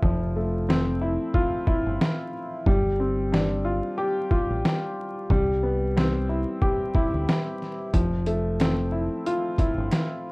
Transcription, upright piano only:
Already playing: C4 E4 F4
0.03 F3
0.36 A3
0.69 C4
1.01 E4
1.34 F4
1.67 E4
2.66 G3
3.00 C4
3.32 D4
3.65 F4
3.98 G4
4.31 F4
5.30 G3
5.63 B3
5.97 C4
6.29 E4
6.62 G4
6.95 E4
7.93 F3
8.27 A3
8.60 C4
8.92 E4
9.26 F4
9.59 E4

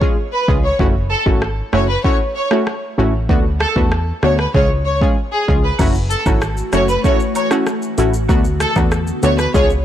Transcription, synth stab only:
0.01 G#3 C#4 F4 G#4
0.48 G#3 C#4 F4 G#4
0.79 A3 C#4 E4 F#4
1.26 A3 C#4 E4 F#4
1.73 A3 C#4 E4 F#4
2.04 A3 C#4 E4 F#4
2.51 A3 C#4 E4 F#4
2.98 A3 C#4 E4 F#4
3.29 A3 B3 D4 F#4
3.76 A3 B3 D4 F#4
4.23 A3 B3 D4 F#4
4.54 G#3 C#4 F4 G#4
5.01 G#3 C#4 F4 G#4
5.48 G#3 C#4 F4 G#4
5.79 A3 C#4 E4 F#4
6.26 A3 C#4 E4 F#4
6.73 A3 C#4 E4 F#4
7.04 A3 C#4 E4 F#4
7.51 A3 C#4 E4 F#4
7.98 A3 C#4 E4 F#4
8.29 A3 B3 D4 F#4
8.76 A3 B3 D4 F#4
9.23 A3 B3 D4 F#4
9.54 G#3 C#4 F4 G#4

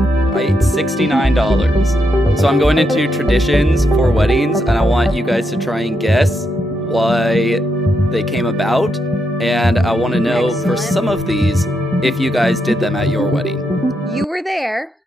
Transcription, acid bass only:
0.35 G4
0.48 G2
0.61 G2
0.73 G4
0.99 F#3
1.12 C4
1.50 G3
1.75 G3
2.13 G4
2.26 G2
2.39 G2
2.51 G4
2.77 F3
2.89 C4
3.28 G3
3.53 G3
3.91 G4
4.04 G2
4.17 G2
4.29 G4
4.55 G3
4.67 G2
4.80 F3
5.06 G3
5.31 G3
5.56 G3
5.95 G4
6.07 G2
6.20 G2
6.33 G4
6.58 F#3
6.71 C#4
7.09 G3
7.34 G3
7.73 G4
7.85 G2
7.98 G2
8.11 G4
8.36 F#3
8.49 C#4
8.87 G3
9.12 G3
9.50 F#4
9.63 F#2
9.76 F#2
9.89 F#4
10.14 F#3
10.27 C#4
10.65 F#3
10.90 F#3
11.28 F#4
11.41 F#2
11.54 F#2
11.67 F#4
11.92 F#3
12.05 C#4
12.43 F#3
12.68 A3
12.81 F#4
13.06 D3
13.19 D4
13.32 D3
13.45 G4
13.70 F#3
13.83 C4
14.21 G3

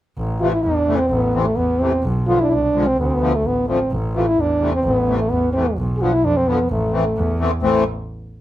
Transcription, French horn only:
0.40 F4
0.52 E4
0.63 D4
0.96 C4
1.07 B3
1.43 A3
1.56 B3
1.80 C4
2.27 F4
2.40 D4 E4
2.46 E4
2.52 D4
2.87 C4
3.00 B3
3.06 C4
3.15 B3
3.36 A3
3.47 B3
3.70 C4
4.17 F4
4.28 E4
4.41 D4
4.74 C4
4.85 B3
5.19 A3
5.30 B3
5.53 C4
5.97 G#4
6.02 F4
6.13 E4
6.25 D4
6.37 C4
6.48 B3
6.72 A3
7.63 A3

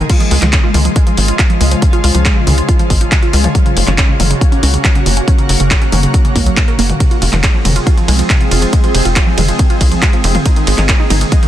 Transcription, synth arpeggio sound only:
0.10 F4
0.20 F3
0.31 G#3
0.42 F3
0.53 C#3
0.64 F4
0.74 F4
0.85 F3
0.96 G#3
1.07 F3
1.17 C#3
1.28 F4
1.39 F4
1.50 F3
1.61 G#3
1.71 F3
1.82 C#3
1.93 F4
2.04 F4
2.15 F3
2.25 G#3
2.36 F3
2.47 C#3
2.58 F4
2.69 F4
2.79 F3
2.90 G#3
3.01 F3
3.12 C#3
3.23 F4
3.33 F4
3.44 F3
3.55 F#3
3.66 C#3
3.77 A#2
3.87 C#4
3.98 C#4
4.09 C#3
4.20 F#3
4.30 C#3
4.41 A#2
4.52 C#4
4.63 C#4
4.74 C#3
4.84 F#3
4.95 C#3
5.06 A#2
5.17 C#4
5.28 C#4
5.39 C#3
5.49 F#3
5.60 C#3
5.71 A#2
5.82 C#4
5.92 C#4
6.03 C#3
6.14 F#3
6.25 C#3
6.36 A#3
6.46 F#3
6.57 A#2
6.68 A#4
6.79 A#3
6.89 A#2
7.00 C3
7.11 F4
7.22 F4
7.33 F3
7.43 G#3
7.54 F3
7.65 C3
7.76 F4
7.87 F4
7.97 F3
8.08 G#3
8.19 F3
8.30 C3
8.41 F4
8.51 F4
8.62 F3
8.73 G#3
8.84 F3
8.95 C3
9.05 F4
9.16 F4
9.27 F3
9.38 G#3
9.48 F3
9.59 C3
9.70 F4
9.81 F4
9.92 F3
10.02 G#3
10.13 F3
10.24 C3
10.35 F4
10.46 D#4
10.56 D#3
10.67 G#3
10.78 D#3
10.89 A#2
11.00 D#4
11.10 D#4
11.21 D#3
11.32 G#3
11.43 D#3

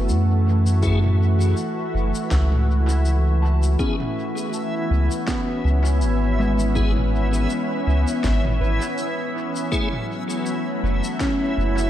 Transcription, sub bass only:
Already playing: F#1
0.09 F#2
1.94 F#1
2.31 C#2
4.91 C#2
5.64 C#2
6.02 G#1
7.87 C#2
8.24 G#1
8.61 G#1
10.83 F#1
11.57 F#1

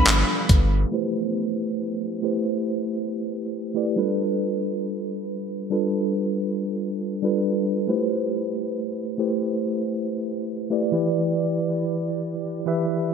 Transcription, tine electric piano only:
Already playing: G3 D4 A4 B4 F5
0.92 A3 E4 G4 B4 C5
2.22 A3 E4 G4 B4 C5
3.74 A3 E4 G4 B4 D5
3.96 G3 D4 F4 A4 B4
5.70 G3 D4 F4 A4 B4
7.22 G3 D4 F4 A4 B4
7.88 A3 E4 G4 B4 C5
9.18 A3 E4 G4 B4 C5
10.70 A3 E4 G4 B4 D5
10.92 E3 E4 G4 B4 D5
12.66 E3 E4 G4 B4 E5

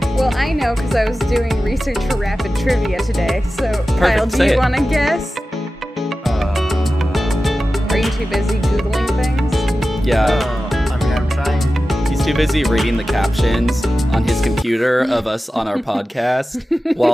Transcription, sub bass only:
0.02 A1
0.62 A1
1.21 C#2
1.51 D1
1.96 D1
2.40 A1
2.99 A1
3.58 A1
3.88 B1
4.33 B1
4.77 A1
6.26 D2
6.71 D2
7.15 A1
7.44 G#1
7.90 A1
8.34 A1
8.63 B1
9.09 B1
9.52 A1
9.82 G#1
10.27 A1
10.71 C#2
11.01 D2
11.46 D2
11.90 A1
12.20 G#1
12.65 A1
13.09 A1
13.39 B1
13.84 B1
14.28 A1
14.57 G#1

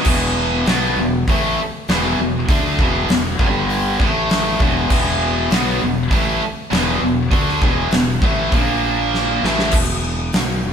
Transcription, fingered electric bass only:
0.06 E1
0.67 B1
0.97 E1
1.28 A1
1.89 E1
2.19 E1
2.49 D2
2.79 E1
3.09 E1
3.39 G1
4.00 A1
4.60 E1
4.90 E1
5.51 B1
5.81 E1
6.11 A1
6.72 E1
7.02 E1
7.31 D2
7.61 E1
7.92 E1
8.22 A1
8.52 A#1
9.43 A1
9.73 E1
10.33 B1
10.64 E1

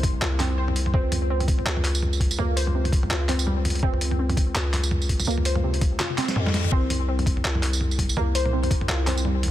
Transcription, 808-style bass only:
Already playing: C2
0.22 C2
0.94 C#2
1.66 C#2
2.38 C#2
3.11 C#2
3.83 C#2
4.55 C#2
5.27 C#2
6.36 F2
6.72 C2
7.45 C2
8.17 C2
8.89 C2

